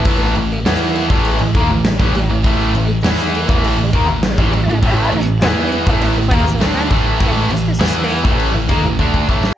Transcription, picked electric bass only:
0.06 A1
0.37 A1
0.66 E2
1.10 A1
1.40 A1
1.55 D#2
1.69 A1
2.00 A1
2.14 A1
2.30 A1
2.44 A1
2.74 A1
3.04 E2
3.49 A1
3.77 A1
3.93 D#2
4.07 A1
4.38 A1
4.53 A1
4.67 A1
4.83 A1
5.12 A1
5.41 E2
5.87 A1
6.16 A1
6.32 D#2
6.45 A1
6.60 D2
6.91 A1
7.21 A1
7.50 A1
7.79 E2
8.25 A1
8.54 A1
8.69 D#2
8.85 A1
8.99 D2
9.29 A1

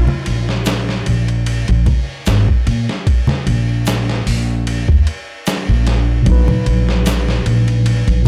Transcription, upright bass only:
0.27 A#1
1.07 A#1
1.69 A#1
2.27 G#1
2.67 A#2
3.47 A#1
4.26 A#1
4.89 D#2
5.69 A#1
6.27 A#1
6.66 A#1
7.46 A#1
8.08 A#1

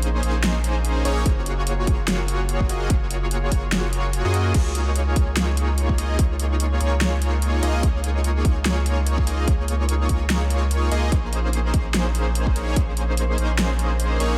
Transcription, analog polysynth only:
Already playing: A#3 C#4 D#4 G#4 C5
0.23 A#3 C#4 D#4 G#4 C5
1.05 A#3 C#4 D#4 G#4 C#5
1.26 A#3 F4 F#4 G#4 C#5
1.87 A#3 F4 F#4 G#4 C#5
2.69 A#3 F4 F#4 G#4 D#5
2.90 A#3 F4 F#4 G#4 C#5
3.52 A#3 F4 F#4 G#4 C#5
4.25 A#3 F4 F#4 G#4 D#5
4.54 A#3 D#4 F4 G#4 C#5
5.16 A#3 D#4 F4 G#4 C#5
5.98 A#3 D#4 F4 G#4 D#5
6.19 A#3 D#4 F4 G#4 C#5
6.80 A#3 D#4 F4 G#4 C#5
7.63 A#3 D#4 F4 G#4 D#5
7.83 A#3 D#4 F4 G#4 C#5
8.45 A#3 D#4 F4 G#4 C#5
9.27 A#3 D#4 F4 G#4 D#5
9.48 A#3 D#4 F4 G#4 C#5
10.09 A#3 D#4 F4 G#4 C#5
10.91 A#3 D#4 F4 G#4 D#5
11.12 A#3 C#4 D#4 G#4 C5
11.74 A#3 C#4 D#4 G#4 C5
12.56 A#3 C#4 D#4 G#4 C#5
12.76 A#3 C#4 D#4 G#4 C5
13.38 A#3 C#4 D#4 G#4 C5
14.20 A#3 C#4 D#4 G#4 C#5

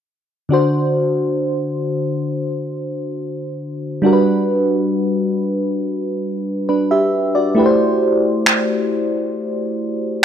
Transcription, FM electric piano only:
0.49 D3 D4 F#4
0.53 C5
4.02 G3 D4 F#4
4.06 A#4
4.13 B4
6.69 D4 B4
6.91 G4 E5
7.35 F#4 D5
7.55 A3 E4 G4
7.59 B4
7.66 C5

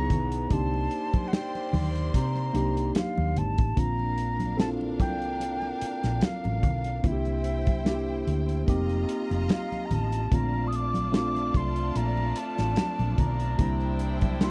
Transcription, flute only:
Already playing: A#5
0.53 A5
1.28 F#5
1.33 G5
2.15 A#5
2.98 F5
3.38 A5
3.79 A#5
4.60 A5
5.01 G5
6.25 F5
7.07 E5
9.53 F5
9.86 A#5
9.94 A5
10.35 A#5
10.68 D#6
10.76 D6
11.16 D6
11.57 C6
11.97 A#5
12.38 A5
13.20 A#5
14.43 C6

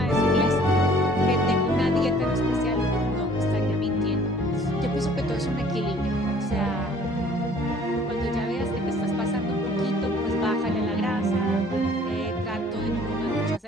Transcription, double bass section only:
0.09 F#1
0.62 F#1
1.14 F#1
1.67 F#1
2.21 B1
2.74 B1
3.29 G#1
3.84 G#1
4.39 C#2
4.52 C#2
4.65 C#2
4.79 C#2
4.92 C#2
5.05 C#2
5.18 C#2
5.32 C#2
5.45 C#2
5.59 C#2
5.85 C#2
5.99 C#2
6.12 C#2
6.25 C#2
6.50 D2
6.64 D2
6.78 D2
6.91 D2
7.03 D2
7.17 D2
7.30 D2
7.43 D2
7.56 D2
7.69 D2
7.95 D2
8.07 D2
8.20 D2
8.33 D2
8.59 D#2
8.71 D#2
8.84 D#2
8.97 D#2
9.10 D#2
9.23 D#2
9.36 D#2
9.50 D#2
9.63 D#2
9.76 D#2
10.02 D#2
10.14 D#2
10.27 D#2
10.40 D#2
10.66 F2
10.80 F2
10.93 F2
11.06 F2
11.19 F2
11.32 F2
11.45 F2
11.58 F2
11.71 F2
11.84 F2
12.10 F2
12.24 F2
12.36 F2
12.49 F2
12.75 G#1
13.29 G#1

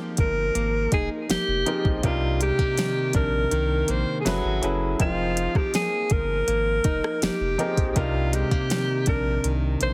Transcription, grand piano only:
Already playing: F3 G#3 C4 D#4 G4 A#4
1.66 F3 C4 D#4 G4 G#4 A#4
2.03 C3 G3 D4 D#4 A#4
4.25 F#3 C#4 E4 G#4 A4 B4
4.62 F#3 C#4 E4 G#4 A4 B4
4.99 F3 C4 D#4 G#4 A#4 G5
7.58 F3 C4 D#4 G4 G#4 A#4
7.95 C3 G3 D4 D#4 A#4

